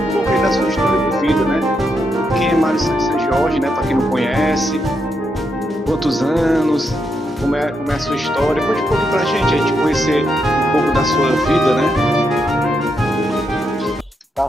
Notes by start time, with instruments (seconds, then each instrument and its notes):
Already playing: tuba C2, trombone section D#3 G#3, euphonium G#3, woodwind section A#4
0.09 french horn section G#3 C4 D#4, euphonium A#3, cornet A#4, snare
0.25 tuba C2, euphonium C4, cornet C5, concert bass drum, snare
0.44 french horn section G#3 C4 D#4
0.59 french horn section G#3 C4 D#4, euphonium D#4, cornet D#5
0.77 tuba C2, euphonium D4, cornet D5, concert bass drum, snare
0.95 french horn section G#3 C4 D#4
1.10 french horn section G#3 C4 D#4, euphonium C4, cornet C5
1.27 tuba C2, euphonium D#4, woodwind section G#4, cornet D#5, concert bass drum, snare
1.45 french horn section G#3 C4 D#4, euphonium D4, cornet D5
1.62 french horn section G#3 C4 D#4, euphonium C4, cornet C5, snare
1.78 tuba C2, trombone section F3 A3, euphonium G3, woodwind section G4, cornet G4, concert bass drum, snare
1.96 euphonium A3, french horn section A3 D#4 F4, cornet A4, snare
2.12 french horn section A3 D#4 F4, euphonium A#3, cornet A#4, snare
2.29 tuba C2, euphonium C4, woodwind section F4, cornet C5, concert bass drum, snare
2.48 french horn section A3 D#4 F4
2.64 french horn section A3 D#4 F4, euphonium D#4, cornet D#5
2.80 tuba A#1, trombone section A#3, euphonium D4, woodwind section F4, cornet D5, concert bass drum, snare
2.99 french horn section A#3 D4 F4
3.14 french horn section A#3 D4 F4, euphonium F4, cornet F5
3.31 tuba F2, woodwind section D4, euphonium F4, cornet F5, concert bass drum, snare
3.48 french horn section A#3 D4 F4, euphonium D#4, cornet D#5
3.65 french horn section A#3 D4 F4, euphonium D4, cornet D5, snare
3.82 tuba C2, trombone section D#3 C4, euphonium G3, french horn section G3 D#4, cornet G4, concert bass drum, snare, crash
3.99 euphonium G#3, cornet G#4, snare
4.15 euphonium A#3, cornet A#4, snare
4.33 tuba C2, french horn section G3 D#4, euphonium C4, woodwind section D#4, cornet C5, concert bass drum, snare
4.67 euphonium D#4, cornet D#5
4.84 tuba C2, euphonium D4, cornet D5, concert bass drum, snare
5.01 euphonium C4, cornet C5
5.18 euphonium G#3, cornet G#4
5.35 tuba C2, euphonium A#3, woodwind section D#4, cornet A#4, concert bass drum, snare
5.52 french horn section G#3, euphonium C4, cornet C5
5.69 euphonium G3, cornet G4, snare
5.86 tuba A#1, trombone section F3 D#4, french horn section A#3 D#4 F4, euphonium A#3, woodwind section F4, cornet A#4, concert bass drum, snare
6.03 snare
6.20 snare
6.37 tuba A#1, trombone section C3, concert bass drum, snare
6.54 trombone section D3
6.72 trombone section D#3
6.88 tuba A#1, trombone section F3, french horn section A#3 D4 F4, concert bass drum, snare
7.23 trombone section G3
7.38 tuba A#1, trombone section F3, cornet F5, piccolo F6, concert bass drum, snare
7.71 trombone section G#3, cornet D5, piccolo D6
7.88 tuba D#2, trombone section G3 A#3, euphonium G4, woodwind section G4 D#5, cornet D#5, piccolo D#6, concert bass drum, snare, crash
8.05 french horn section A#3 D#4 G4, cornet D#5, piccolo D#6
8.23 french horn section A#3 D#4 G4, cornet A#4, piccolo A#5, snare
8.39 tuba A#1, cornet C5, piccolo C6, concert bass drum, snare
8.56 french horn section A#3 D#4 G4, cornet D5, piccolo D6
8.74 french horn section A#3 D#4 G4, cornet C5, piccolo C6, snare
8.90 tuba D#2, woodwind section G4 D#5, cornet A#4, piccolo A#5, concert bass drum, snare
9.08 french horn section A#3 D#4 G4
9.24 french horn section A#3 D#4 G4, cornet C5, piccolo C6
9.41 tuba A#1, woodwind section G4 D#5, cornet A#4, piccolo A#5, concert bass drum, snare
9.58 french horn section A#3 D#4 G4, cornet A#4, piccolo A#5
9.67 woodwind section D5
9.75 french horn section A#3 D#4 G4, cornet A#4, piccolo A#5
9.92 tuba D#2, trombone section F3 C4, woodwind section F4 C5, cornet C5, piccolo C6, concert bass drum, snare, crash
10.10 french horn section C4 F4
10.26 french horn section C4 F4, cornet A#4, piccolo A#5, snare
10.43 tuba D#2, euphonium F4, woodwind section F4 C5, cornet G#4, piccolo G#5, concert bass drum, snare
10.61 french horn section C4 F4, euphonium D#4
10.77 french horn section C4 F4, euphonium F4, snare
10.94 tuba D#2, woodwind section F4 C5, euphonium G4, cornet C5, piccolo C6, concert bass drum, snare
11.12 french horn section C4 F4, euphonium F4
11.28 french horn section C4 F4, euphonium D#4
11.45 tuba D#2, woodwind section F4 C5, euphonium G4, cornet D#5, piccolo D#6, concert bass drum, snare
11.62 french horn section C4 F4
11.79 french horn section C4 F4, cornet C5, piccolo C6
11.95 tuba D2, trombone section F3 A#3, woodwind section F4 A#4, euphonium F4, cornet D5, piccolo D6, concert bass drum, snare, crash
12.12 french horn section A#3 D4 F4, cornet D5, piccolo D6
12.29 french horn section A#3 D4 F4, cornet G#4, piccolo G#5, snare
12.46 tuba D2, woodwind section F4 A#4, cornet A#4, piccolo A#5, concert bass drum, snare
12.64 french horn section A#3 D4 F4, cornet C5, piccolo C6
12.80 french horn section A#3 D4 F4, cornet A#4, piccolo A#5, snare
12.97 tuba C2, trombone section D#3 G#3, euphonium C4, woodwind section D#4 G#4, cornet G#4, piccolo G#5, concert bass drum, snare
13.14 french horn section G#3 D#4 G#4
13.31 french horn section G#3 D#4 G#4, cornet D#5, piccolo D#6
13.47 tuba C2, euphonium D#4, cornet G4, piccolo G5, concert bass drum, snare
13.66 french horn section G#3 D#4 G#4, cornet G#4, piccolo G#5
13.81 french horn section G#3 D#4 G#4, cornet C5, piccolo C6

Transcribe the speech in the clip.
um pouco aí da sua história de vida, né? Quem é Mário San Jorge, né? Para quem não conhece, quantos anos, como é, como é a sua história. Conte um pouquinho para a gente, a gente conhecer um pouco da sua vida, né? Tá